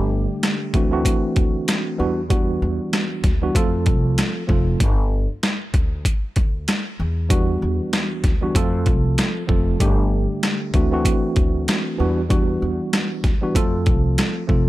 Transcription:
0.00 0.25 G1 loud
0.00 0.74 D3 medium
0.00 0.74 G3 medium
0.00 0.73 A3 medium
0.00 0.73 D4 medium
0.00 0.75 G4 loud
0.43 snare loud
0.43 closed hi-hat medium
0.73 1.03 D2 medium
0.73 0.90 E3 medium
0.73 0.91 A3 medium
0.73 0.91 C4 medium
0.73 0.91 D4 medium
0.73 0.92 F#4 medium
0.73 kick medium
0.73 closed hi-hat medium
0.91 1.97 E3 medium
0.91 1.99 A3 medium
0.91 1.99 C4 medium
0.91 1.98 D4 medium
0.91 1.99 F#4 loud
1.05 kick loud
1.05 closed hi-hat loud
1.36 1.65 D2 medium
1.36 kick loud
1.36 closed hi-hat soft
1.68 snare loud
1.68 closed hi-hat medium
1.98 2.58 E2 medium
1.98 2.20 E3 medium
1.98 2.20 G3 medium
1.98 2.21 B3 medium
1.98 2.21 D4 medium
1.98 2.21 F#4 loud
2.29 3.31 E3 medium
2.29 3.31 G3 medium
2.29 3.32 B3 medium
2.29 3.32 D4 medium
2.29 3.32 F#4 loud
2.29 kick loud
2.29 closed hi-hat medium
2.62 2.78 E2 medium
2.93 snare loud
2.93 closed hi-hat medium
3.24 3.52 D2 medium
3.24 kick medium
3.24 snare soft
3.24 closed hi-hat medium
3.41 3.55 E3 medium
3.41 3.55 G3 medium
3.41 3.56 B3 medium
3.41 3.56 D4 medium
3.41 3.56 F#4 loud
3.55 3.88 F2 loud
3.55 4.42 F3 medium
3.55 4.42 A3 medium
3.55 4.43 C4 medium
3.55 4.43 F4 medium
3.55 4.43 A4 loud
3.55 kick medium
3.55 closed hi-hat loud
3.86 4.15 C2 medium
3.86 kick loud
3.86 closed hi-hat medium
4.18 snare loud
4.18 closed hi-hat medium
4.47 4.78 F1 loud
4.47 4.77 F3 medium
4.47 4.77 A3 medium
4.47 4.78 C4 medium
4.47 4.78 F4 medium
4.47 4.78 A4 medium
4.47 kick medium
4.80 5.25 G1 loud
4.80 kick loud
4.80 closed hi-hat medium
5.43 snare loud
5.43 closed hi-hat medium
5.74 6.03 D2 medium
5.74 kick medium
5.74 closed hi-hat medium
6.05 kick medium
6.05 closed hi-hat loud
6.36 6.65 D2 medium
6.36 kick loud
6.36 closed hi-hat medium
6.68 snare loud
6.68 closed hi-hat medium
7.00 7.58 E2 loud
7.29 8.31 E3 medium
7.29 8.31 G3 medium
7.29 8.32 B3 medium
7.29 8.32 D4 medium
7.29 8.32 F#4 loud
7.29 kick loud
7.29 closed hi-hat medium
7.62 7.78 E2 medium
7.93 snare loud
7.93 closed hi-hat medium
8.24 8.53 D2 medium
8.24 kick medium
8.24 snare soft
8.24 closed hi-hat medium
8.41 8.55 E3 medium
8.41 8.55 G3 medium
8.41 8.56 B3 medium
8.41 8.56 D4 medium
8.41 8.56 F#4 loud
8.55 8.88 F2 loud
8.55 9.42 F3 medium
8.55 9.42 A3 medium
8.55 9.43 C4 medium
8.55 9.43 F4 medium
8.55 9.43 A4 loud
8.55 kick medium
8.55 closed hi-hat loud
8.86 9.15 C2 loud
8.86 kick loud
8.86 closed hi-hat soft
9.18 snare loud
9.18 closed hi-hat medium
9.47 9.78 F1 loud
9.47 9.77 F3 medium
9.47 9.78 A3 medium
9.47 9.78 C4 medium
9.47 9.78 F4 medium
9.47 9.78 A4 medium
9.47 kick loud
9.80 10.25 G1 loud
9.80 10.74 D3 medium
9.80 10.74 G3 medium
9.80 10.73 A3 medium
9.80 10.74 D4 medium
9.80 10.75 G4 loud
9.80 kick loud
9.80 closed hi-hat medium
10.43 snare loud
10.43 closed hi-hat medium
10.73 11.02 D2 loud
10.73 10.90 E3 medium
10.73 10.91 A3 medium
10.73 10.91 C4 medium
10.73 10.91 D4 medium
10.73 10.92 F#4 medium
10.73 kick medium
10.73 closed hi-hat medium
10.91 11.97 E3 medium
10.91 11.99 A3 medium
10.91 11.99 C4 medium
10.91 11.99 D4 medium
10.91 11.99 F#4 loud
11.05 kick medium
11.05 closed hi-hat loud
11.36 11.65 D2 medium
11.36 kick loud
11.36 closed hi-hat medium
11.68 snare loud
11.68 closed hi-hat medium
11.98 12.58 E2 medium
11.98 12.20 E3 loud
11.98 12.20 G3 medium
11.98 12.21 B3 medium
11.98 12.21 D4 medium
11.98 12.21 F#4 loud
12.29 13.31 E3 medium
12.29 13.31 G3 medium
12.29 13.32 B3 medium
12.29 13.32 D4 medium
12.29 13.32 F#4 loud
12.29 kick loud
12.29 closed hi-hat medium
12.62 12.78 E2 medium
12.93 snare loud
12.93 closed hi-hat medium
13.24 13.53 D2 medium
13.24 kick medium
13.24 snare soft
13.24 closed hi-hat medium
13.41 13.55 E3 medium
13.41 13.55 G3 medium
13.41 13.56 B3 medium
13.41 13.56 D4 medium
13.41 13.56 F#4 loud
13.55 13.88 F2 loud
13.55 14.42 F3 medium
13.55 14.42 A3 medium
13.55 14.43 C4 medium
13.55 14.43 F4 medium
13.55 14.43 A4 loud
13.55 kick medium
13.55 closed hi-hat loud
13.86 14.15 C2 medium
13.86 kick loud
13.86 closed hi-hat medium
14.18 snare loud
14.18 closed hi-hat medium
14.47 14.69 F1 medium
14.47 14.69 F3 medium
14.47 14.69 A3 medium
14.47 14.69 C4 medium
14.47 14.69 F4 medium
14.47 14.69 A4 medium
14.47 kick medium

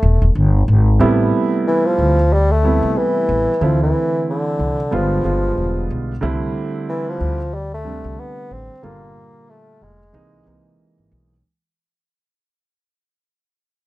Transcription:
0.00 0.20 E1 medium
0.00 0.36 A3 loud
0.22 0.34 E1 medium
0.35 0.65 G1 medium
0.68 0.98 G#1 medium
0.99 1.30 A1 medium
0.99 2.15 C3 medium
0.99 2.15 G3 medium
0.99 2.15 A3 medium
0.99 2.15 B3 medium
0.99 2.16 E4 medium
1.68 1.87 E3 medium
1.86 2.34 F3 medium
1.99 2.79 D2 medium
2.33 2.53 G3 loud
2.51 2.99 A3 medium
2.63 3.50 C3 medium
2.63 3.50 G3 medium
2.63 3.50 A3 medium
2.63 3.50 B3 medium
2.63 3.51 E4 medium
2.83 2.95 C2 medium
2.98 3.62 E3 medium
3.29 3.46 A1 medium
3.61 3.91 D2 medium
3.61 4.76 D3 medium
3.61 4.76 E3 medium
3.61 3.80 F3 medium
3.61 4.76 A3 medium
3.61 4.77 C4 medium
3.61 4.77 E4 medium
3.83 4.25 E3 medium
4.30 4.96 D3 medium
4.59 4.89 C2 medium
4.91 5.22 G1 medium
4.91 5.20 D3 medium
4.91 5.91 F3 medium
4.91 5.20 G3 medium
4.91 5.21 G#3 medium
4.91 5.21 B3 medium
4.91 5.21 F4 medium
5.23 5.54 G1 medium
5.23 6.10 D3 medium
5.23 6.11 G3 medium
5.23 6.11 G#3 medium
5.23 6.11 B3 medium
5.23 6.11 F4 medium
5.58 5.87 E1 medium
5.90 6.20 B1 medium
6.21 6.52 C2 medium
6.21 7.36 D3 medium
6.21 7.37 G3 medium
6.21 7.37 A3 medium
6.21 7.37 C4 medium
6.21 7.37 E4 medium
6.89 7.10 E3 medium
7.09 7.55 F3 medium
7.20 8.00 D2 medium
7.54 7.72 G3 medium
7.74 8.21 A3 medium
7.85 8.72 C3 medium
7.85 8.72 D3 medium
7.85 8.72 G3 medium
7.85 8.72 A3 medium
7.85 8.72 D4 medium
8.04 8.17 C2 medium
8.20 8.54 B3 medium
8.51 8.68 A1 medium
8.51 8.86 C4 medium
8.82 9.13 G1 medium
8.82 9.98 A#2 medium
8.82 9.98 D3 medium
8.82 9.98 G3 medium
8.82 9.51 A#3 medium
8.82 9.98 F4 medium
8.82 9.98 A4 medium
9.50 9.85 A3 medium
9.81 10.11 F1 medium
9.81 10.80 G#3 medium
10.13 10.43 C2 medium
10.13 10.42 C3 medium
10.13 10.42 E3 medium
10.13 10.42 G#3 medium
10.13 10.43 A#3 medium
10.13 10.43 D#4 medium
10.45 10.76 C2 medium
10.45 11.32 C3 medium
10.45 11.32 E3 medium
10.45 11.33 G#3 medium
10.45 11.33 A#3 medium
10.45 11.33 D#4 medium
10.98 11.10 G#1 medium
11.12 11.41 B1 medium

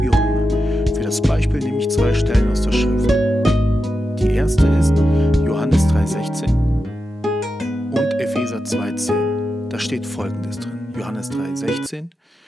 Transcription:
0.00 0.12 G#2 medium
0.00 0.13 B3 medium
0.00 0.15 B4 medium
0.00 0.11 G#5 medium
0.12 0.97 G#1 medium
0.12 2.33 G#2 medium
0.12 2.38 G#3 medium
0.12 0.51 D#4 medium
0.12 0.50 E4 medium
0.12 0.52 G#4 medium
0.12 1.98 G#5 loud
0.12 kick medium
0.12 closed hi-hat medium
0.50 2.71 D#4 medium
0.50 1.97 E4 medium
0.50 1.61 G#4 medium
0.50 closed hi-hat soft
0.87 kick medium
0.87 closed hi-hat soft
1.24 1.52 G#1 medium
1.24 snare medium
1.24 closed hi-hat medium
1.61 2.72 G#4 medium
1.61 closed hi-hat medium
1.97 2.25 G#1 medium
1.97 2.30 E4 medium
1.97 2.68 B4 medium
1.97 closed hi-hat medium
2.34 3.19 G#1 medium
2.34 4.58 G#2 medium
2.34 2.71 F#4 medium
2.34 kick medium
2.34 closed hi-hat medium
2.72 4.58 B3 medium
2.72 4.19 F#4 medium
2.72 3.82 B4 medium
2.72 closed hi-hat soft
3.04 3.09 B4 medium
3.09 3.45 C#5 medium
3.09 kick medium
3.09 closed hi-hat soft
3.45 3.74 G#1 medium
3.45 6.05 D#5 loud
3.45 snare medium
3.45 closed hi-hat medium
3.83 4.53 B4 medium
3.83 closed hi-hat medium
4.21 4.49 G#1 medium
4.21 4.53 F#4 medium
4.21 closed hi-hat soft
4.58 5.44 D#2 medium
4.58 5.67 D#3 medium
4.58 5.67 G#3 medium
4.58 4.95 C#4 medium
4.58 4.96 D#4 medium
4.58 4.96 G#4 medium
4.58 kick medium
4.58 closed hi-hat medium
4.96 5.67 C#4 medium
4.96 5.72 D#4 medium
4.96 5.72 G#4 medium
4.96 closed hi-hat soft
5.34 kick medium
5.34 closed hi-hat soft
5.71 6.00 D#2 medium
5.71 6.80 D#3 medium
5.71 6.80 G3 soft
5.71 6.08 C#4 soft
5.71 6.10 G4 medium
5.71 6.10 A#4 medium
5.71 snare medium
5.71 closed hi-hat medium
6.10 6.80 C#4 soft
6.10 6.81 G4 medium
6.10 6.81 A#4 medium
6.10 closed hi-hat soft
6.47 6.75 A#1 medium
6.47 closed hi-hat soft
6.85 9.06 G#2 medium
7.24 7.42 G#4 medium
7.42 7.60 A#4 medium
7.60 8.70 B3 soft
7.60 7.96 B4 medium
7.96 8.34 C#5 medium
8.35 8.72 D#5 medium
8.71 9.82 B3 soft
8.71 9.09 D#4 soft
8.71 9.08 B4 medium
9.08 10.18 G#2 medium
9.08 10.52 G#4 medium
9.83 11.30 B3 soft
10.19 10.56 G#2 medium
10.57 10.93 A#2 medium
10.94 11.31 B2 medium
11.30 11.86 C#3 medium
11.68 11.86 B4 medium

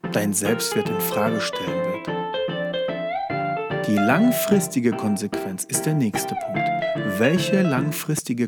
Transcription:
0.04 0.26 F3 medium
0.04 0.26 G3 medium
0.04 0.26 C4 medium
0.04 0.26 F4 medium
0.04 0.26 A4 medium
0.45 0.56 F3 medium
0.45 0.57 G3 medium
0.45 0.57 C4 medium
0.45 0.57 F4 medium
0.45 0.57 A4 medium
0.45 0.71 A#4 medium
0.72 0.85 G#4 medium
0.85 1.07 F3 medium
0.85 1.07 G3 medium
0.85 1.08 C4 medium
0.85 1.08 F4 medium
0.85 1.11 A4 medium
0.85 1.08 A4 medium
1.12 1.26 C5 medium
1.26 1.38 F3 medium
1.26 1.38 G3 medium
1.26 1.38 C4 medium
1.26 1.38 F4 medium
1.26 1.38 A4 medium
1.26 1.52 D5 medium
1.53 1.67 B4 medium
1.67 1.89 F3 medium
1.67 1.89 C4 medium
1.67 1.89 D4 medium
1.67 1.90 A4 medium
1.67 1.93 C5 medium
1.94 2.08 E4 soft
2.07 2.19 F3 medium
2.07 2.19 C4 medium
2.07 2.20 D4 medium
2.07 2.20 A4 medium
2.07 2.34 A4 medium
2.34 2.48 C5 medium
2.48 2.70 F3 medium
2.48 2.71 C4 medium
2.48 2.71 D4 medium
2.48 2.71 A4 medium
2.48 2.73 D5 loud
2.74 2.88 C5 medium
2.88 3.00 F3 medium
2.88 3.00 C4 medium
2.88 3.01 D4 medium
2.88 3.01 A4 medium
2.88 3.16 E5 medium
3.16 3.29 G5 loud
3.30 3.52 G2 medium
3.30 3.52 D3 medium
3.30 3.52 F3 medium
3.30 3.52 A#3 medium
3.30 3.52 D4 medium
3.30 3.52 G4 medium
3.30 3.55 F5 medium
3.57 3.70 A4 medium
3.70 3.82 G2 medium
3.70 3.82 D3 medium
3.70 3.82 F3 medium
3.70 3.82 A#3 medium
3.70 3.83 D4 medium
3.70 3.83 G4 medium
3.70 3.96 D5 medium
3.97 4.11 F5 loud
4.10 4.33 G2 medium
4.10 4.33 D3 medium
4.10 4.33 F3 medium
4.10 4.33 A#3 medium
4.10 4.33 D4 medium
4.10 4.34 G4 medium
4.10 4.50 E5 medium
4.51 4.63 G2 medium
4.51 4.63 D3 medium
4.51 4.63 F3 medium
4.51 4.63 A#3 medium
4.51 4.63 D4 medium
4.51 4.64 G4 medium
4.92 5.14 C3 medium
4.92 5.15 G3 medium
4.92 5.15 A#3 medium
4.92 5.15 E4 medium
4.92 5.15 G4 medium
5.33 5.45 C3 medium
5.33 5.45 G3 medium
5.33 5.45 A#3 medium
5.33 5.45 E4 medium
5.33 5.45 G4 medium
5.74 5.96 C3 medium
5.74 5.96 G3 medium
5.74 5.97 A#3 medium
5.74 5.97 E4 medium
5.74 5.97 G4 medium
6.14 6.26 C3 medium
6.14 6.26 G3 medium
6.14 6.27 A#3 medium
6.14 6.27 E4 medium
6.14 6.27 G4 medium
6.14 6.42 G5 medium
6.42 6.56 E5 loud
6.54 6.77 D3 medium
6.54 6.77 F3 medium
6.54 6.78 A3 medium
6.54 6.78 E4 medium
6.54 6.82 F5 loud
6.82 6.96 E5 medium
6.95 7.08 D3 medium
6.95 7.08 F3 medium
6.95 7.08 A3 medium
6.95 7.08 E4 medium
6.95 7.23 D5 medium
7.24 7.38 C#5 medium
7.36 7.59 D3 medium
7.36 7.59 F3 medium
7.36 7.59 A3 medium
7.36 7.60 E4 medium
7.36 7.64 C5 medium
7.65 7.73 E5 loud
7.76 7.89 D3 medium
7.76 7.89 F3 medium
7.76 7.89 A3 medium
7.76 7.90 E4 medium

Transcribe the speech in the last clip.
dein Selbstwert in Frage stellen wird. Die langfristige Konsequenz ist der nächste Punkt. Welche langfristige